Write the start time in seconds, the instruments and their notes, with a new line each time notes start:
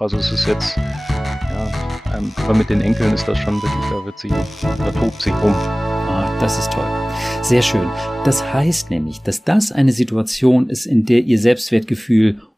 0.13 fingered electric bass A1, recorder C#5, bombo low, high timbale, long guiro
0.45 accordion C#4 E4 A4, bombo rim, high conga, high timbale, short guiro
0.61 recorder F#5, high timbale, short guiro
0.66 recorder E5
0.77 fingered electric bass C#2, bombo low, high timbale, long guiro
0.94 recorder F#5 A5, high conga
1.09 fingered electric bass C#2, accordion C#4 E4 A4, bombo low, bombo rim, high conga, high timbale, short guiro
1.25 bombo rim, high timbale, short guiro
1.41 fingered electric bass E1, recorder E5 F#5, bombo low, high timbale, long guiro
1.73 accordion B3 E4 G#4, bombo rim, high conga, high timbale, short guiro
1.90 high timbale, short guiro
2.05 fingered electric bass G#1, bombo low, high timbale, long guiro
2.37 fingered electric bass G#1, accordion B3 E4 G#4, bombo rim, high conga, high timbale, low timbale, short guiro
2.53 bombo rim, high timbale, short guiro
2.69 fingered electric bass A1, recorder C#5, bombo low, high timbale, long guiro
3.01 accordion C#4 E4 A4, bombo rim, high conga, high timbale, short guiro
3.18 recorder E5, high timbale, short guiro
3.34 fingered electric bass C#2, bombo low, high timbale, long guiro
3.51 recorder B5
3.66 fingered electric bass C#2, accordion C#4 E4 A4, bombo rim, high conga, high timbale, short guiro
3.82 bombo rim, high timbale, short guiro
4.29 fingered electric bass A1, accordion C#4 E4 A4, recorder E5, bombo low, high conga, high timbale, long guiro
4.62 fingered electric bass A1, accordion C#4 E4 A4, recorder E5, bombo low, high conga, high timbale, long guiro
4.78 fingered electric bass A1, accordion C#4 E4 A4, recorder E5, bombo low, high conga, high timbale, long guiro
4.95 fingered electric bass A1, accordion C#4 E4 A4, recorder E5, bombo low, high conga, high timbale, long guiro
5.26 fingered electric bass A1, accordion C#4 E4 A4, recorder A5, bombo low, low conga, low timbale, long guiro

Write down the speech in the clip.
Also es ist jetzt, ja, ähm, aber mit den Enkeln ist das schon wirklich, da wird sie, da tobt sie rum. Ach, das ist toll. Sehr schön. Das heißt nämlich, dass das eine Situation ist, in der ihr Selbstwertgefühl